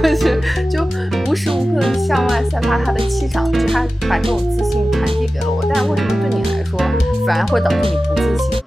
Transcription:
Already playing: tonewheel organ A1 A4
0.08 ride
0.19 tonewheel organ C2, hollow-body jazz guitar F3 A3 D#4 G4, hi-hat pedal, ride
0.42 ride
0.55 tonewheel organ D2 F#4, ride
0.77 ride
0.90 tonewheel organ F#2, hi-hat pedal, ride
1.11 hollow-body jazz guitar G3 C4 F4 A#4, ride
1.25 tonewheel organ G2, ride
1.46 tonewheel organ F4, snare, ride
1.59 tonewheel organ A2, hi-hat pedal
1.81 hollow-body jazz guitar F3 A#3 C4, tonewheel organ G4, snare, ride
1.94 tonewheel organ F2, ride
2.15 hollow-body jazz guitar F3 A#3 C4, tonewheel organ G#4, ride
2.29 tonewheel organ D2, snare, hi-hat pedal, ride
2.50 ride
2.62 tonewheel organ C2 A#4, hollow-body jazz guitar E3 A#3 C#4, ride
2.85 tonewheel organ G4, ride
2.97 tonewheel organ B1, snare, hi-hat pedal, ride
3.20 tonewheel organ G4, ride
3.32 tonewheel organ A#1 E4, ride
3.53 hollow-body jazz guitar E3 A#3 C#4, ride
3.66 tonewheel organ G1, snare, hi-hat pedal, ride
3.89 ride
4.01 tonewheel organ F1, hollow-body jazz guitar E3 A3 C4, ride
4.23 tonewheel organ F4, snare, ride
4.37 tonewheel organ A1, hi-hat pedal
4.59 tonewheel organ G#4, ride
4.72 tonewheel organ C2, ride
4.93 hollow-body jazz guitar E3 A3 C4, tonewheel organ A4, ride
5.06 tonewheel organ D2, snare, hi-hat pedal, ride
5.28 ride
5.40 tonewheel organ E2 A#4, ride
5.62 tonewheel organ G#4, ride
5.75 tonewheel organ G2, snare, hi-hat pedal, ride
5.96 hollow-body jazz guitar G3 C#4 E4, tonewheel organ G#4, ride
6.08 tonewheel organ A2 G4, ride
6.31 ride
6.43 tonewheel organ E2, snare, hi-hat pedal, ride
6.66 ride
6.78 tonewheel organ D2, hollow-body jazz guitar D3 A3 C4 F4, ride
6.93 tonewheel organ A#4
7.00 tonewheel organ B4, kick, ride
7.12 tonewheel organ A2, hi-hat pedal
7.35 tonewheel organ C5, ride
7.47 tonewheel organ F2 D5, ride
7.70 hollow-body jazz guitar D3 A3 C4 F4, ride
7.82 tonewheel organ D2, snare, hi-hat pedal, ride
8.04 ride
8.16 tonewheel organ C2 A#4, hollow-body jazz guitar A#3 D#4 F#4, ride
8.39 tonewheel organ C5, ride
8.52 tonewheel organ A#1, snare, hi-hat pedal, ride

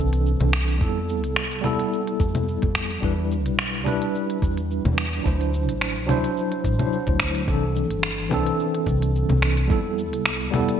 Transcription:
Already playing: upright bass C2, tine electric piano E3 C4 D4 A4
0.13 closed hi-hat, shaker
0.26 shaker
0.40 upright bass C2, closed hi-hat, low conga
0.53 finger snap, shaker
0.68 closed hi-hat, shaker
0.78 upright bass F2, tine electric piano G3 B3 E4, kick, shaker
0.83 tine electric piano A4
1.09 shaker
1.24 upright bass C2, closed hi-hat, shaker
1.36 finger snap, shaker
1.51 closed hi-hat, shaker
1.61 upright bass F2, tine electric piano G3 B3 E4, low conga, shaker
1.66 tine electric piano A4
1.79 closed hi-hat, shaker
1.93 shaker
2.07 closed hi-hat
2.20 upright bass F2, kick, shaker
2.35 closed hi-hat, low conga, shaker
2.48 shaker
2.62 upright bass F2, kick, closed hi-hat
2.75 finger snap, kick, shaker
2.91 closed hi-hat, shaker
3.00 upright bass E2, tine electric piano G3 D4 E4, kick, shaker
3.05 tine electric piano B4
3.31 shaker
3.46 upright bass B1, closed hi-hat, shaker
3.59 finger snap, shaker
3.73 closed hi-hat, shaker
3.84 upright bass E2, tine electric piano G3 D4 E4, low conga, shaker
3.88 tine electric piano B4
4.02 closed hi-hat, shaker
4.15 shaker
4.30 closed hi-hat
4.42 upright bass E2, kick, shaker
4.57 closed hi-hat, shaker
4.71 shaker
4.85 upright bass E2, closed hi-hat, low conga
4.98 finger snap, shaker
5.13 closed hi-hat, shaker
5.23 upright bass D2, tine electric piano F#3 D4 E4, kick, shaker
5.27 tine electric piano C5
5.41 closed hi-hat, shaker
5.54 shaker
5.69 upright bass A1, closed hi-hat, shaker
5.81 finger snap, shaker
5.96 closed hi-hat, shaker
6.06 upright bass D2, tine electric piano F#3 D4 E4, low conga, shaker
6.11 tine electric piano C5
6.24 closed hi-hat, shaker
6.37 shaker
6.52 closed hi-hat
6.64 upright bass A1, kick, shaker
6.78 tine electric piano F#3 D4 E4 C5, closed hi-hat, low conga, shaker
6.92 shaker
7.07 upright bass D2, kick, closed hi-hat
7.20 finger snap, kick, shaker
7.35 closed hi-hat, shaker
7.46 upright bass C2, tine electric piano E3 C4 D4, kick, shaker
7.50 tine electric piano A4
7.76 shaker
7.90 upright bass G1, closed hi-hat, shaker
8.03 finger snap, shaker
8.18 closed hi-hat, shaker
8.29 upright bass C2, tine electric piano E3 C4 D4, low conga, shaker
8.34 tine electric piano A4
8.47 closed hi-hat, shaker
8.60 shaker
8.75 closed hi-hat
8.86 upright bass C2, kick, shaker
9.02 closed hi-hat, shaker
9.15 shaker
9.29 upright bass C2, closed hi-hat, low conga
9.42 finger snap, shaker
9.57 closed hi-hat, shaker
9.67 upright bass F2, tine electric piano G3 B3 E4, kick, shaker
9.72 tine electric piano A4
9.98 shaker
10.13 upright bass C2, closed hi-hat, shaker
10.26 finger snap, shaker
10.41 closed hi-hat, shaker
10.51 upright bass F2, tine electric piano G3 B3 E4 A4, low conga, shaker
10.69 closed hi-hat, shaker

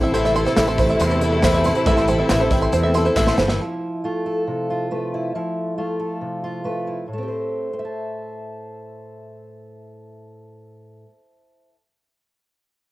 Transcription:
Already playing: fretless electric bass A1, felt piano A1 A2 A3 C4 E4 C5 E5, string section C3 A3 E4, five-string banjo C5
0.02 twelve-string acoustic guitar C4 E4 A4, five-string banjo E5
0.14 twelve-string acoustic guitar A2 E3 C4 E4 A4, five-string banjo C5, closed hi-hat, tambourine
0.25 five-string banjo E5, snare, closed hi-hat
0.34 twelve-string acoustic guitar E3 C4 E4 A4, felt piano A3 C4 E4 C5 E5, five-string banjo C6, closed hi-hat, tambourine
0.45 twelve-string acoustic guitar C4 E4 A4, five-string banjo C5, snare, closed hi-hat
0.55 fretless electric bass A1, twelve-string acoustic guitar A2 E3 C4 E4 A4, felt piano A3 C4 E4 C5 E5, five-string banjo E5, snare, clap, closed hi-hat, tambourine
0.67 twelve-string acoustic guitar C4 E4 A4, five-string banjo C6, closed hi-hat
0.78 twelve-string acoustic guitar E3 C4 E4 A4, felt piano A3 C4 E4 C5 E5, five-string banjo C5, kick, closed hi-hat, tambourine
0.89 five-string banjo E5, closed hi-hat
1.00 fretless electric bass E2, felt piano A3 C4 E4 C5 E5, five-string banjo C6, clap, closed hi-hat, tambourine
1.10 twelve-string acoustic guitar C4 E4 A4, five-string banjo C5, closed hi-hat
1.21 twelve-string acoustic guitar E3 C4 E4 A4, felt piano A3 C4 E4 C5 E5, closed hi-hat
1.32 twelve-string acoustic guitar C4 E4 A4
1.42 twelve-string acoustic guitar A2 E3 C4 E4 A4, felt piano A3 C4 E4 C5 E5, five-string banjo C5, kick, snare, clap, closed hi-hat, tambourine
1.54 five-string banjo E5, closed hi-hat
1.64 felt piano A1 A2 A3 C4 E4 C5 E5, twelve-string acoustic guitar E3 C4 E4 A4, five-string banjo C6, closed hi-hat, tambourine
1.75 five-string banjo C5, closed hi-hat
1.86 fretless electric bass A1, twelve-string acoustic guitar A2 E3 C4 E4 A4, felt piano A3 C4 E4 C5 E5, five-string banjo E5, kick, closed hi-hat, tambourine
1.97 five-string banjo C6, snare, closed hi-hat
2.08 twelve-string acoustic guitar E3 C4 E4 A4, felt piano A3 C4 E4 C5 G5, five-string banjo C5, closed hi-hat, tambourine
2.18 twelve-string acoustic guitar C4 E4 A4, five-string banjo E5
2.29 fretless electric bass A1, twelve-string acoustic guitar A2 E3 C4 E4 A4, felt piano A3 C4 E4 C5 E5, five-string banjo C6, snare, clap, closed hi-hat, tambourine
2.40 twelve-string acoustic guitar C4 E4 A4, five-string banjo C5
2.51 twelve-string acoustic guitar E3 C4 E4 A4, felt piano A3 C4 E4 C5 G5, five-string banjo E5, kick, closed hi-hat, tambourine
2.62 five-string banjo C6, closed hi-hat
2.72 fretless electric bass E2, felt piano A3 C4 E4 C5 E5, five-string banjo C5, closed hi-hat, tambourine
2.83 twelve-string acoustic guitar C4 E4 A4, five-string banjo E5
2.94 twelve-string acoustic guitar E3 C4 E4 A4, felt piano A3 C4 E4 C5 E5, five-string banjo C6, closed hi-hat, tambourine
3.05 twelve-string acoustic guitar C4 E4 A4, five-string banjo C5, closed hi-hat
3.15 fretless electric bass A1, twelve-string acoustic guitar A2 E3 C4 E4 A4, felt piano A3 C4 E4 C5 E5, five-string banjo E5, kick, snare, clap, tambourine
3.27 five-string banjo C6, snare
3.37 fretless electric bass G1, twelve-string acoustic guitar E3 C4 E4 A4, felt piano A3 C4 E4 C5 E5, five-string banjo C5, snare, tambourine
3.48 five-string banjo E5, snare
3.60 steel-string acoustic guitar F3 E4
4.04 steel-string acoustic guitar A3 F4
4.26 steel-string acoustic guitar A4
4.47 steel-string acoustic guitar C3
4.70 steel-string acoustic guitar F4
4.91 steel-string acoustic guitar A3 B4
5.14 steel-string acoustic guitar E4
5.35 steel-string acoustic guitar F3 E4
5.78 steel-string acoustic guitar A3 F4
6.00 steel-string acoustic guitar A4
6.21 steel-string acoustic guitar C3
6.44 steel-string acoustic guitar F4
6.64 steel-string acoustic guitar A3 B4
6.87 steel-string acoustic guitar E4
7.08 steel-string acoustic guitar A2
7.13 steel-string acoustic guitar A3
7.18 steel-string acoustic guitar C4
7.23 steel-string acoustic guitar G4
7.28 steel-string acoustic guitar C5
7.73 steel-string acoustic guitar C5
7.79 steel-string acoustic guitar E5
7.85 steel-string acoustic guitar A5

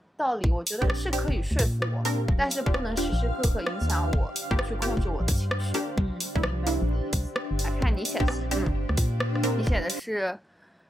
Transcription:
0.44 fm bass A#1, ambient pad D4, kick
0.67 open hi-hat
0.72 ambient pad G4
0.81 fm bass A#1, synth stab C4 D4 G4, kick
0.89 ambient pad C5, cross-stick
1.12 synth stab C4 D4 G4, ambient pad F5, open hi-hat
1.28 fm bass G1, kick
1.51 fm bass D2
1.59 fm bass A#2, kick, open hi-hat
1.82 cross-stick
2.05 synth stab C4 D4 A#4, open hi-hat
2.28 fm bass D#1, kick
2.51 open hi-hat
2.66 fm bass D#1, synth stab D4 F4 G4, kick
2.74 cross-stick
2.97 synth stab D4 F4 G4, open hi-hat
3.13 fm bass A#1
3.43 fm bass D#1, kick, open hi-hat
3.67 cross-stick
3.82 fm bass D#2
3.90 open hi-hat
4.13 fm bass G1, kick
4.36 open hi-hat
4.51 fm bass G1, synth stab A#3 F4 G4, kick
4.59 cross-stick
4.82 synth stab A#3 F4 G4, open hi-hat
4.97 fm bass F1, kick
5.20 fm bass A#1
5.28 fm bass G2, kick, open hi-hat
5.51 cross-stick
5.74 synth stab A#3 D4 G4, open hi-hat
5.98 fm bass C2, kick
6.20 open hi-hat
6.35 fm bass C2, synth stab A#3 D4 E4, kick
6.43 cross-stick
6.67 synth stab A#3 D4 E4, open hi-hat
6.82 fm bass A#1
7.13 fm bass C2, kick, open hi-hat
7.36 cross-stick
7.51 fm bass G1
7.59 open hi-hat
7.82 fm bass A#1, kick
8.01 ambient pad F5, open hi-hat
8.20 fm bass A#1, synth stab C4 D4 G4, kick
8.28 cross-stick
8.51 synth stab C4 D4 G4, open hi-hat
8.66 fm bass G1, kick
8.89 fm bass D2, cross-stick
8.97 fm bass A#2, kick, open hi-hat
9.20 cross-stick
9.36 cross-stick
9.44 synth stab C4 D4 A#4, open hi-hat
9.67 fm bass D#1, kick
9.90 open hi-hat

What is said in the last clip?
道理我觉得是可以说服我，但是不能时时刻刻影响我去控制我的情绪。嗯，嗯明白你的意思。来看你写的，嗯，你写的是